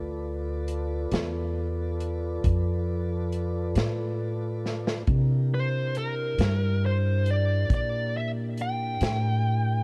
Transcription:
0.00 1.09 D2 medium
0.00 5.03 F4 medium
0.00 5.03 A4 medium
0.00 5.03 B4 medium
0.00 5.03 D5 medium
0.68 closed hi-hat medium
1.12 2.40 E2 medium
1.12 snare medium
1.12 closed hi-hat medium
2.00 closed hi-hat soft
2.44 3.72 F2 medium
2.44 kick medium
2.44 closed hi-hat medium
3.32 closed hi-hat soft
3.75 5.03 A2 medium
3.75 snare medium
3.75 closed hi-hat medium
4.66 snare soft
4.87 snare medium
5.07 6.35 C3 medium
5.07 9.83 D4 medium
5.07 9.83 E4 medium
5.07 9.83 G4 medium
5.07 9.83 A#4 medium
5.07 kick medium
5.07 closed hi-hat medium
5.54 5.98 C5 medium
5.95 6.86 A#4 medium
5.95 closed hi-hat medium
6.38 7.66 G2 medium
6.38 snare medium
6.38 closed hi-hat medium
6.86 7.30 C5 medium
7.26 closed hi-hat medium
7.30 7.73 D5 medium
7.70 8.97 A#2 medium
7.70 kick medium
7.70 closed hi-hat medium
7.74 8.17 D5 medium
8.17 8.29 E5 medium
8.58 closed hi-hat soft
8.62 9.83 G5 medium
9.01 9.83 A2 medium
9.01 snare medium
9.01 closed hi-hat medium

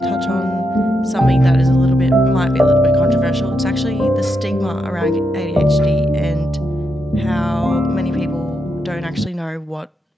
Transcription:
0.00 1.15 G2 soft
0.00 0.55 F3 soft
0.00 0.28 G3 soft
0.00 0.75 A3 soft
0.00 1.22 C4 soft
0.00 1.19 F5 medium
0.00 1.22 A5 medium
0.28 1.02 G3 soft
0.75 1.21 A3 soft
1.19 3.96 C2 soft
1.19 2.12 G5 soft
1.66 2.40 C4 soft
2.12 2.86 G3 soft
2.12 2.59 E5 medium
2.60 3.33 G2 soft
2.60 4.00 D5 soft
3.05 3.80 A#3 soft
3.52 4.00 C4 soft
4.00 5.52 G2 soft
4.00 5.02 C5 soft
4.51 5.34 G3 soft
5.01 5.51 D4 soft
5.01 5.52 E4 soft
5.01 5.55 A#4 soft
5.56 9.27 D2 soft
5.56 9.27 D5 soft
6.09 6.91 D4 soft
6.61 7.42 F3 soft
7.13 7.94 A2 soft
7.62 8.45 C4 soft
7.62 9.27 F5 soft
7.62 9.27 C6 soft
7.69 9.27 D6 soft
7.69 9.27 E6 soft
8.14 8.97 D4 soft
8.65 9.27 F3 soft
9.17 9.27 A2 soft

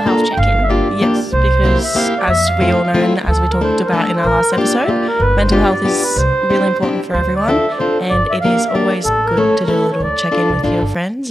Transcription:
0.06 0.23 A#3 medium
0.06 0.24 D4 medium
0.06 0.24 F4 medium
0.06 0.24 A4 medium
0.06 0.32 A#5 medium
0.32 0.38 G5 medium
0.37 0.79 G1 loud
0.37 0.63 F5 loud
0.63 0.70 E5 medium
0.69 0.87 A#3 medium
0.69 0.87 D4 medium
0.69 0.87 F4 medium
0.69 0.87 G4 medium
0.69 1.15 D5 medium
1.01 1.19 A#3 medium
1.01 1.19 D4 medium
1.01 1.19 F4 medium
1.01 1.19 G4 medium
1.33 1.74 C2 medium
1.33 1.78 C5 loud
1.64 1.81 A#3 medium
1.64 1.82 C4 medium
1.64 1.82 E4 medium
1.64 1.82 G4 medium
1.84 1.98 E5 medium
1.95 2.13 A#3 medium
1.95 2.13 C4 medium
1.95 2.14 E4 medium
1.95 2.14 G4 medium
1.95 2.19 F5 medium
2.19 2.28 D5 medium
2.28 2.71 F2 medium
2.28 2.47 E5 loud
2.46 2.91 F5 medium
2.60 2.79 A3 medium
2.60 2.79 C4 medium
2.60 2.79 E4 medium
2.60 2.79 F4 medium
2.94 3.13 A3 medium
2.94 3.13 C4 medium
2.94 3.13 E4 medium
2.94 3.13 F4 medium
3.27 3.70 D2 medium
3.27 3.51 A4 medium
3.51 3.62 A#4 medium
3.61 3.79 A3 medium
3.61 3.79 D4 medium
3.61 3.79 E4 medium
3.61 3.79 A4 medium
3.61 3.88 C5 medium
3.86 3.94 A#4 medium
3.93 4.11 A3 medium
3.93 4.11 D4 medium
3.93 4.11 E4 medium
3.93 4.11 A4 medium
3.93 4.16 A4 medium
4.16 4.26 C5 medium
4.24 4.36 A#1 medium
4.24 4.51 A#4 loud
4.51 4.58 C5 medium
4.57 4.74 A#3 medium
4.57 4.75 D4 medium
4.57 4.75 F4 medium
4.57 4.75 G4 medium
4.57 4.84 D5 medium
4.84 4.90 E5 medium
4.88 5.06 A#3 medium
4.88 5.06 D4 medium
4.88 5.06 F4 medium
4.88 5.06 G4 medium
4.88 5.07 D5 medium
5.07 5.22 A#4 medium
5.20 5.61 G1 medium
5.20 5.39 B4 loud
5.41 5.54 C5 medium
5.51 5.69 B3 medium
5.51 5.70 D4 medium
5.51 5.70 F4 medium
5.51 5.70 G4 medium
5.51 5.70 D5 medium
5.71 6.04 D5 medium
5.84 6.02 B3 medium
5.84 6.02 D4 medium
5.84 6.02 F4 medium
5.84 6.02 G4 medium
6.02 6.17 B4 medium
6.16 6.28 C2 medium
6.16 6.78 C5 loud
6.50 6.67 C4 medium
6.50 6.67 D4 medium
6.50 6.67 E4 medium
6.50 6.67 G4 medium
6.82 7.00 C4 medium
6.82 7.00 D4 medium
6.82 7.00 E4 medium
6.82 7.00 G4 medium
7.13 7.56 D2 medium
7.13 7.34 C5 medium
7.36 7.47 D5 medium
7.46 7.65 C4 medium
7.46 7.65 D4 medium
7.46 7.65 F4 medium
7.46 7.65 A4 medium
7.46 7.72 E5 medium
7.71 7.79 D5 medium
7.78 7.97 C4 medium
7.78 7.97 D4 medium
7.78 7.97 F4 medium
7.78 7.98 A4 medium
7.78 7.98 C5 medium
8.09 8.23 G1 medium
8.09 8.32 D5 loud
8.31 8.36 E5 loud
8.41 8.61 A#3 medium
8.41 8.61 D4 medium
8.41 8.61 G4 medium
8.41 8.67 F5 loud
8.45 8.61 A#4 medium
8.68 8.75 E5 medium
8.74 8.92 A#3 medium
8.74 8.92 D4 medium
8.74 8.92 G4 medium
8.74 8.92 A#4 medium
8.74 8.93 D5 medium
9.04 9.46 A1 medium
9.04 9.26 A4 loud
9.26 9.37 A#4 loud
9.37 9.55 A3 medium
9.37 9.54 C#4 medium
9.37 9.54 E4 medium
9.37 9.55 A4 medium
9.37 9.63 C#5 medium
9.62 9.69 A#4 medium
9.67 9.86 A3 medium
9.67 9.86 C#4 medium
9.67 9.86 E4 medium
9.67 9.86 A4 medium
9.67 9.91 A4 medium
9.92 10.02 C#5 medium
10.00 10.12 D2 medium
10.00 10.62 D5 medium
10.31 10.50 D4 medium
10.31 10.49 E4 medium
10.31 10.50 F4 medium
10.31 10.50 A4 medium
10.50 10.63 C2 medium
10.64 10.81 A1 medium
10.64 10.82 D4 medium
10.64 10.82 E4 medium
10.64 10.82 F4 medium
10.64 10.82 A4 medium
10.82 10.95 G1 medium

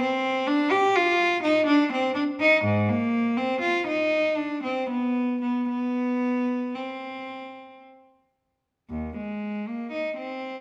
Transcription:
0.00 0.47 C4 loud
0.47 0.72 D4 loud
0.71 0.95 G4 loud
0.96 1.43 F4 loud
1.43 1.67 D#4 loud
1.67 1.91 D4 loud
1.92 2.16 C4 loud
2.14 2.22 D4 loud
2.40 2.64 D#4 loud
2.65 2.89 G#2 loud
2.89 3.38 A#3 loud
3.37 3.62 C4 medium
3.61 3.86 F4 medium
3.87 4.37 D#4 loud
4.38 4.64 D4 medium
4.63 4.89 C4 medium
4.90 5.41 B3 medium
5.42 5.67 B3 medium
5.69 6.72 B3 medium
6.75 7.80 C4 medium
8.90 9.16 D#2 medium
9.17 9.66 G#3 medium
9.68 9.92 A#3 medium
9.92 10.16 D#4 medium
10.18 10.61 C4 medium

